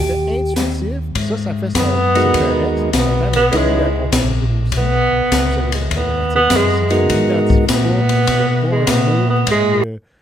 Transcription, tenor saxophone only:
1.78 2.73 B3 medium
2.78 2.94 G#3 soft
2.98 3.35 B3 medium
3.36 3.58 B3 medium
3.57 4.15 G#3 medium
4.77 5.71 B3 loud
5.74 5.90 G#3 soft
5.96 6.34 B3 medium
6.35 6.58 B3 medium
6.56 7.13 G#3 medium
7.74 8.67 B3 medium
8.72 8.92 G#3 medium
8.90 9.29 B3 medium
9.30 9.47 B3 medium
9.51 9.84 G#3 medium

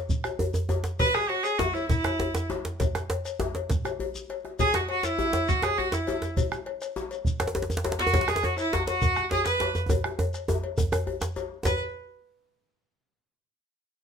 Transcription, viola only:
1.00 1.16 B4 loud
1.15 1.30 G#4 loud
1.29 1.45 F#4 loud
1.43 1.60 G#4 loud
1.58 1.75 F#4 medium
1.73 1.88 E4 medium
1.88 2.45 E4 medium
4.60 4.77 G#4 loud
4.75 4.89 F#4 loud
4.90 5.06 F#4 loud
5.05 5.50 E4 loud
5.48 5.65 F#4 loud
5.63 5.79 G#4 loud
5.78 5.94 F#4 medium
5.93 6.26 E4 medium
7.99 8.30 F#4 medium
8.29 8.46 G#4 medium
8.44 8.58 F#4 medium
8.59 8.75 E4 loud
8.73 8.87 F#4 medium
8.87 9.29 F#4 loud
9.31 9.45 G#4 loud
9.46 9.77 B4 medium
11.65 11.79 B4 medium

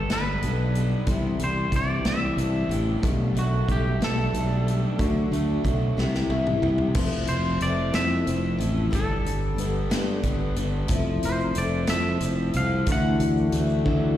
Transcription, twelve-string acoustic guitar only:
0.09 0.41 G3 medium
0.09 0.41 B3 medium
0.09 0.42 D4 medium
0.09 0.43 A4 medium
0.42 0.75 G3 medium
0.42 0.76 B3 medium
0.42 0.75 D4 medium
0.42 0.74 A4 medium
0.75 1.08 B3 soft
0.75 1.08 D4 soft
0.75 1.08 A4 soft
1.08 1.41 C3 medium
1.08 1.41 E3 medium
1.08 1.41 C4 loud
1.08 1.41 D4 medium
1.08 1.40 G4 medium
1.41 1.73 C4 soft
1.41 1.74 D4 soft
1.41 1.74 G4 soft
1.74 2.06 E3 medium
1.74 2.05 C4 medium
1.74 2.05 D4 medium
1.74 2.04 G4 medium
2.06 2.40 C3 soft
2.06 2.37 E3 medium
2.06 2.38 C4 medium
2.06 2.39 D4 medium
2.06 2.38 G4 medium
2.38 2.71 E3 medium
2.38 2.72 C4 medium
2.38 2.71 D4 medium
2.38 2.69 G4 medium
2.71 3.04 C4 soft
2.71 3.04 D4 soft
2.71 3.04 G4 soft
3.03 3.36 B2 medium
3.03 3.37 G3 medium
3.03 3.37 A3 medium
3.03 3.36 D4 medium
3.03 3.37 G4 medium
3.37 3.69 A3 soft
3.37 3.70 D4 soft
3.69 4.02 G3 medium
3.69 4.01 A3 medium
3.69 4.01 D4 medium
3.69 4.01 G4 medium
4.02 4.35 B2 medium
4.02 4.33 G3 soft
4.02 4.35 A3 medium
4.02 4.35 D4 medium
4.02 4.35 G4 medium
4.34 4.67 G3 medium
4.34 4.68 A3 medium
4.34 4.68 D4 medium
4.34 4.66 G4 medium
4.67 4.99 A3 soft
4.67 4.99 D4 soft
4.67 5.00 G4 soft
4.99 5.32 D3 medium
4.99 5.33 F#3 medium
4.99 5.33 A3 medium
4.99 5.32 D4 loud
4.99 5.31 F#4 medium
5.32 5.63 A3 soft
5.32 5.64 D4 medium
5.32 5.65 F#4 medium
5.64 5.97 F#3 medium
5.64 5.97 A3 medium
5.64 5.97 D4 medium
5.64 5.96 F#4 medium
5.97 6.31 C3 medium
5.97 6.29 E3 medium
5.97 6.30 A#3 medium
5.97 6.30 E4 medium
5.97 6.30 G4 medium
6.30 6.63 E3 medium
6.30 6.64 A#3 medium
6.30 6.63 E4 medium
6.30 6.63 G4 medium
6.64 6.96 A#3 soft
6.64 6.96 E4 soft
6.64 6.96 G4 medium
6.96 7.59 F3 medium
6.96 7.61 C4 medium
6.96 7.61 E4 loud
6.96 7.63 A4 medium
7.60 7.92 F3 medium
7.60 7.92 C4 medium
7.60 7.91 E4 medium
7.60 7.91 A4 medium
7.92 8.60 F3 medium
7.92 8.60 C4 medium
7.92 8.59 E4 medium
7.92 8.59 A4 medium
8.59 8.91 C4 soft
8.59 8.92 E4 soft
8.59 8.92 A4 medium
8.90 9.55 G3 medium
8.90 9.57 B3 medium
8.90 9.57 D4 medium
8.90 9.59 A4 medium
9.56 9.90 G3 medium
9.56 9.89 B3 medium
9.56 9.89 D4 medium
9.56 9.89 A4 medium
9.90 10.57 G3 medium
9.90 10.57 B3 medium
9.90 10.56 D4 medium
9.90 10.56 A4 medium
10.56 10.89 B3 soft
10.56 10.90 D4 medium
10.56 10.89 A4 medium
10.88 11.52 F3 medium
10.88 11.54 C4 loud
10.88 11.56 E4 loud
10.88 11.56 A4 loud
11.54 11.88 F3 medium
11.54 11.88 C4 medium
11.54 11.88 E4 medium
11.54 11.87 A4 medium
11.88 12.55 F3 medium
11.88 12.55 C4 medium
11.88 12.55 E4 medium
11.88 12.54 A4 medium
12.55 12.88 C4 soft
12.55 12.88 A4 medium
12.87 13.53 D3 medium
12.87 13.53 E3 medium
12.87 13.53 A3 medium
12.87 13.54 E4 medium
12.87 13.54 F#4 loud
13.54 13.86 E3 medium
13.54 13.86 A3 medium
13.54 13.85 E4 medium
13.54 13.85 F#4 medium
13.86 14.17 D3 medium
13.86 14.17 E3 medium
13.86 14.17 A3 medium
13.86 14.17 E4 medium
13.86 14.17 F#4 medium

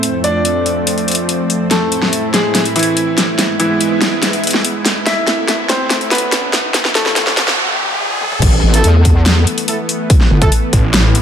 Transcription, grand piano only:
0.00 0.16 C4 medium
0.00 0.16 C5 loud
0.24 1.63 D4 medium
0.24 1.63 D5 medium
1.71 2.26 A3 medium
1.71 2.26 A4 loud
2.34 2.61 G#3 medium
2.34 2.61 G#4 medium
2.76 3.51 E3 medium
2.76 3.51 E4 loud
3.60 4.98 E3 medium
3.60 4.98 E4 medium
5.07 5.61 E4 medium
5.07 5.61 E5 loud
5.69 5.96 C4 medium
5.69 5.96 C5 medium
6.11 6.87 B3 medium
6.11 6.87 B4 loud
6.95 7.58 A3 medium
6.95 7.58 A4 medium

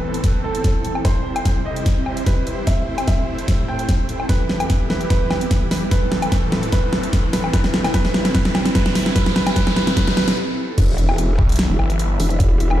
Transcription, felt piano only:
0.00 0.36 B4 medium
0.44 0.97 A4 medium
1.05 1.58 C5 medium
1.66 2.19 D#5 medium
2.27 2.47 B4 medium
2.67 2.88 E5 medium
3.08 3.61 E5 medium
3.68 4.22 G5 medium
4.29 4.82 B4 medium
4.90 5.09 B4 medium
5.10 5.63 B4 medium
5.71 5.90 B4 medium
5.91 6.44 B4 medium
6.52 6.71 B4 medium
6.72 7.26 B4 loud
7.33 7.52 B4 medium
7.54 7.93 B4 loud
7.94 8.33 B4 loud
8.34 8.74 B4 loud
8.75 9.14 B4 loud
9.16 9.34 B4 loud
9.36 9.55 B4 loud
9.56 9.75 B4 loud
9.76 9.95 B4 loud
9.97 10.15 B4 loud
10.17 10.36 B4 loud

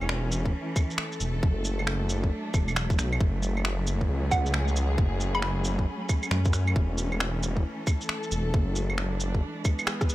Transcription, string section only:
0.00 1.43 E3 medium
0.00 9.43 A3 medium
0.00 1.43 C#4 medium
0.47 3.20 A4 medium
1.43 6.76 F#3 medium
2.03 3.21 D4 medium
3.79 6.76 G#4 medium
4.42 8.54 C#4 medium
6.76 8.54 E3 medium
7.58 9.43 A4 medium
8.54 9.43 F#3 medium
8.95 9.81 D4 medium
9.43 10.14 E3 medium
9.52 10.14 G#3 medium
9.62 10.14 B3 medium
9.84 10.14 G#4 medium

